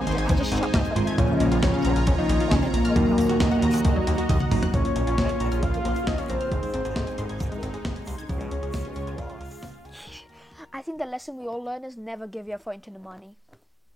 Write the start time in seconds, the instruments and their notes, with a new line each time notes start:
Already playing: tine electric piano D#3 G#3 C4 D#4, analog synth pad D#4 C5 G#5
0.07 analog synth bass G#1, synth pluck C6, closed hi-hat
0.18 analog synth bass G#1, synth pluck G#6, closed hi-hat
0.29 analog synth bass G#1, synth pluck D#3, kick, closed hi-hat
0.40 synth pluck G#3
0.52 analog synth bass G#1, synth pluck C4, closed hi-hat
0.63 synth pluck G#4, closed hi-hat
0.74 analog synth bass G#1, synth pluck D#5, kick, snare, closed hi-hat
0.85 synth pluck G#5
0.96 analog synth bass G#1, tine electric piano D#3 G#3 C4 F4, synth pluck C6, closed hi-hat
1.07 synth pluck G#6, closed hi-hat
1.18 analog synth bass A#1, synth pluck C#3, tine electric piano F3 A#3 C#4 F4, analog synth lead C#4, analog synth pad F4 C#5 A#5, kick, closed hi-hat
1.29 synth pluck F3
1.40 analog synth bass A#1, synth pluck A#3, closed hi-hat
1.52 analog synth bass A#1, synth pluck F4, closed hi-hat
1.63 analog synth bass A#1, analog synth lead C#4, synth pluck C#5, kick, snare, closed hi-hat
1.74 synth pluck F5
1.85 analog synth bass A#1, synth pluck A#5, closed hi-hat
1.96 analog synth bass A#1, synth pluck F6, closed hi-hat
2.07 analog synth bass A#1, synth pluck C#3, analog synth lead C#4, kick, closed hi-hat
2.18 synth pluck F3, analog synth lead D#4
2.29 analog synth bass A#1, synth pluck A#3, closed hi-hat
2.40 synth pluck F4, closed hi-hat
2.51 analog synth bass A#1, analog synth lead C#4, synth pluck C#5, kick, snare, closed hi-hat
2.63 analog synth lead C4, synth pluck F5
2.74 analog synth bass A#1, analog synth lead A#3, synth pluck A#5, closed hi-hat
2.85 synth pluck F6, closed hi-hat
2.96 analog synth bass D#2, synth pluck D#3, tine electric piano F#3 A#3 D#4 F#4, analog synth pad F#4 D#5, kick, closed hi-hat
3.07 synth pluck F#3
3.18 analog synth bass D#2, synth pluck A#3, closed hi-hat
3.29 analog synth bass D#2, synth pluck F#4, closed hi-hat
3.40 analog synth bass D#2, synth pluck D#5, kick, snare, closed hi-hat
3.51 synth pluck F#5
3.62 analog synth bass D#2, synth pluck A#5, closed hi-hat
3.74 analog synth bass D#2, synth pluck F#6, closed hi-hat
3.85 analog synth bass D#2, synth pluck D#3, kick, closed hi-hat
3.96 synth pluck F#3
4.07 analog synth bass D#2, synth pluck A#3, closed hi-hat
4.18 synth pluck F#4, closed hi-hat
4.29 analog synth bass D#2, synth pluck D#5, kick, closed hi-hat, high tom
4.40 synth pluck F#5, mid tom
4.51 analog synth bass G#1, tine electric piano F#3 A#3 D#4 F#4, synth pluck A#5, mid tom, open hi-hat
4.63 synth pluck F#6, closed hi-hat, floor tom
4.74 analog synth bass A#1, analog synth pad C#3 A#3 F4, synth pluck C#3, tine electric piano A#3 C#4 F4, analog synth lead C#5, kick, closed hi-hat
4.85 synth pluck F3, closed hi-hat
4.96 analog synth bass A#1, synth pluck A#3, closed hi-hat
5.07 analog synth bass A#1, synth pluck F4, closed hi-hat
5.18 analog synth bass A#1, synth pluck C#5, kick, snare, closed hi-hat
5.29 synth pluck F5, closed hi-hat
5.40 analog synth bass A#1, synth pluck A#5, closed hi-hat
5.52 analog synth bass A#1, synth pluck F6, closed hi-hat
5.63 analog synth bass A#1, synth pluck C#3, analog synth lead F5, kick, closed hi-hat
5.74 synth pluck F3, closed hi-hat
5.85 analog synth bass A#1, synth pluck A#3, closed hi-hat
5.96 synth pluck F4, closed hi-hat
6.07 analog synth bass A#1, synth pluck C#5, analog synth lead D#5, kick, snare, closed hi-hat
6.18 analog synth lead C#5, synth pluck F5, closed hi-hat
6.29 analog synth bass A#1, analog synth lead C5, synth pluck A#5, closed hi-hat
6.41 synth pluck F6, closed hi-hat
6.52 analog synth bass G#1, analog synth pad C3 G#3 D#4, synth pluck D#3, tine electric piano C4 D#4 G#4, kick, closed hi-hat
6.63 synth pluck G#3, closed hi-hat
6.74 analog synth bass G#1, synth pluck C4, closed hi-hat
6.85 analog synth bass G#1, synth pluck G#4, closed hi-hat
6.96 analog synth bass G#1, synth pluck D#5, kick, snare, closed hi-hat
7.07 synth pluck G#5, closed hi-hat
7.18 analog synth bass G#1, synth pluck C6, closed hi-hat
7.29 analog synth bass G#1, synth pluck G#6, closed hi-hat
7.40 analog synth bass G#1, synth pluck D#3, kick, closed hi-hat
7.52 synth pluck G#3, closed hi-hat
7.63 analog synth bass G#1, synth pluck C4, closed hi-hat
7.74 synth pluck G#4, closed hi-hat
7.85 analog synth bass G#1, synth pluck D#5, kick, snare, closed hi-hat
7.96 synth pluck G#5, closed hi-hat
8.07 analog synth bass C2, synth pluck C6, closed hi-hat
8.18 synth pluck G#6, closed hi-hat
8.29 analog synth bass C#2, analog synth pad C#3 G#3 F4, synth pluck F3, tine electric piano C#4 F4 G#4, analog synth lead C#5, kick, closed hi-hat
8.41 synth pluck G#3, closed hi-hat
8.51 analog synth bass C#2, synth pluck C#4, closed hi-hat
8.63 analog synth bass C#2, synth pluck G#4, closed hi-hat
8.74 analog synth bass C#2, synth pluck F5, kick, snare, closed hi-hat
8.85 synth pluck G#5, closed hi-hat
8.96 analog synth bass C#2, synth pluck C#6, closed hi-hat
9.07 analog synth bass C#2, synth pluck G#6, closed hi-hat
9.18 analog synth bass C#2, synth pluck F3, analog synth lead F5, kick, closed hi-hat
9.29 synth pluck G#3, closed hi-hat
9.40 analog synth bass C#2, synth pluck C#4, analog synth lead F5, closed hi-hat
9.52 synth pluck G#4, closed hi-hat
9.63 analog synth bass C#2, synth pluck F5, kick, snare, closed hi-hat
9.74 synth pluck G#5, closed hi-hat
9.85 analog synth bass C#2, analog synth lead G#5, synth pluck C#6, closed hi-hat
9.96 synth pluck G#6, closed hi-hat
10.07 analog synth bass D#2, synth pluck D#3, analog synth pad D#3 A#3 F#4, tine electric piano D#4 F#4 A#4, analog synth lead A#5, kick, closed hi-hat
10.18 synth pluck F#3, closed hi-hat
10.29 analog synth bass D#2, synth pluck A#3, closed hi-hat
10.40 analog synth bass D#2, synth pluck F#4, closed hi-hat
10.51 analog synth bass D#2, synth pluck D#5, kick, snare, closed hi-hat
10.63 synth pluck F#5, closed hi-hat
10.73 analog synth bass D#2, synth pluck A#5, closed hi-hat
10.85 analog synth bass D#2, synth pluck F#6, closed hi-hat
10.96 analog synth bass D#2, synth pluck D#3, kick, closed hi-hat
11.07 synth pluck F#3, closed hi-hat
11.18 analog synth bass D#2, synth pluck A#3, closed hi-hat
11.29 synth pluck F#4, closed hi-hat
11.40 analog synth bass D#2, tine electric piano D#4 F#4 A#4, synth pluck D#5, kick, closed hi-hat, high tom
11.51 synth pluck F#5, closed hi-hat, mid tom
11.63 analog synth bass C#2, synth pluck A#5, closed hi-hat, mid tom
11.74 synth pluck F#6, closed hi-hat, floor tom